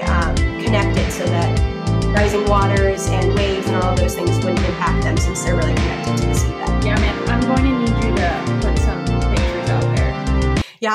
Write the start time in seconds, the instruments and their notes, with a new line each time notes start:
Already playing: analog synth pad D3 F3 A3 C4 F4, lead electric guitar C5
0.07 analog synth bass D2, closed hi-hat
0.22 analog synth bass D1, closed hi-hat
0.37 analog synth bass A1, analog synth pad E3 G3 G4, lead electric guitar E4, kick, closed hi-hat
0.67 analog synth bass A1, closed hi-hat
0.82 analog synth bass A1, closed hi-hat
0.90 lead electric guitar A#4
0.97 analog synth bass A1, lead electric guitar A4, kick, snare, closed hi-hat
1.27 analog synth bass A2, closed hi-hat
1.42 analog synth bass A1, closed hi-hat
1.56 analog synth bass A1, lead electric guitar G4, kick, closed hi-hat
1.87 analog synth bass A1, closed hi-hat
2.02 analog synth bass A1, closed hi-hat
2.17 analog synth bass A1, lead electric guitar A4, kick, snare, closed hi-hat
2.47 analog synth bass A1, closed hi-hat
2.62 analog synth bass A2, closed hi-hat
2.76 analog synth bass A1, lead electric guitar G4, kick, closed hi-hat
3.07 analog synth bass A1, closed hi-hat
3.22 analog synth bass A1, closed hi-hat
3.30 lead electric guitar A#4
3.37 analog synth bass A1, lead electric guitar A4, kick, snare, closed hi-hat
3.67 analog synth bass A2, closed hi-hat
3.82 analog synth bass A1, closed hi-hat
3.97 analog synth bass A2, lead electric guitar A4, kick, closed hi-hat
4.27 analog synth bass A1, closed hi-hat
4.42 analog synth bass A2, closed hi-hat
4.57 analog synth bass A1, lead electric guitar G4, kick, snare, closed hi-hat
4.87 analog synth bass A1, closed hi-hat
5.02 analog synth bass A1, closed hi-hat
5.17 analog synth bass A#1, analog polysynth A#2 A#3 C4 D4 F4, analog synth pad D3 F3 A#3 F4, lead electric guitar F4, kick, closed hi-hat
5.47 analog synth bass A#1, closed hi-hat
5.62 analog synth bass A#1, closed hi-hat
5.70 lead electric guitar A#4
5.77 analog synth bass A#1, lead electric guitar A4, kick, snare, closed hi-hat
6.07 analog synth bass A#2, closed hi-hat
6.22 analog synth bass A#1, closed hi-hat
6.36 analog synth bass A#1, lead electric guitar G4, kick, closed hi-hat
6.67 analog synth bass A#1, closed hi-hat
6.82 analog synth bass A#1, closed hi-hat
6.96 analog synth bass A#1, analog polysynth A#2 A#3 C4 D4 F4, lead electric guitar G4, kick, snare, closed hi-hat
7.27 analog synth bass A#1, analog polysynth A#2 A#3 C4 D4 F4, closed hi-hat
7.42 analog synth bass A#2, closed hi-hat
7.57 analog synth bass A#1, analog polysynth A#2 A#3 C4 D4 F4, lead electric guitar F4, kick, closed hi-hat
7.87 analog synth bass A#1, closed hi-hat
8.02 analog synth bass A#1, closed hi-hat
8.17 analog synth bass A#1, lead electric guitar G4, kick, snare, closed hi-hat
8.47 analog synth bass A#2, closed hi-hat
8.62 analog synth bass A#1, closed hi-hat
8.76 analog synth bass A#1, lead electric guitar A4, kick, closed hi-hat
9.07 analog synth bass A#1, closed hi-hat
9.22 analog synth bass A#1, closed hi-hat
9.37 analog synth bass A#1, analog polysynth A#2 A#3 C4 D4 F4, lead electric guitar C5, kick, snare, closed hi-hat
9.67 analog synth bass A#1, analog polysynth A#3 C4 D4 F4, closed hi-hat
9.82 analog synth bass A#2, closed hi-hat
9.97 analog synth bass C2, analog polysynth C3 G3 C4 D4 G4, analog synth pad G3 C4, lead electric guitar G4, kick, closed hi-hat
10.27 analog synth bass C2, closed hi-hat
10.42 analog synth bass C2, closed hi-hat
10.57 analog synth bass C2, lead electric guitar A#4, kick, snare, closed hi-hat